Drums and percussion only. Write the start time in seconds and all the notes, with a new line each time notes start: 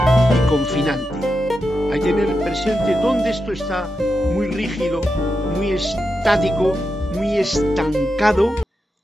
0.16 snare
0.30 snare
0.43 kick, crash
0.82 closed hi-hat
1.21 closed hi-hat
1.61 open hi-hat
2.01 closed hi-hat
2.27 open hi-hat
2.40 open hi-hat
2.66 snare, ride
3.19 closed hi-hat
3.58 closed hi-hat
3.85 open hi-hat
3.98 open hi-hat
4.24 kick
4.51 snare
4.63 snare
4.77 snare
5.03 kick, ride
5.55 closed hi-hat
5.82 open hi-hat
5.95 closed hi-hat
6.21 open hi-hat
6.35 open hi-hat
6.74 snare, open hi-hat
7.01 kick
7.13 closed hi-hat
7.40 snare, open hi-hat
7.53 open hi-hat
7.92 closed hi-hat
8.18 open hi-hat
8.30 closed hi-hat
8.57 kick, ride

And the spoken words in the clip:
y confinante. Hay que tener presente dónde esto está muy rígido, muy estático, muy estancado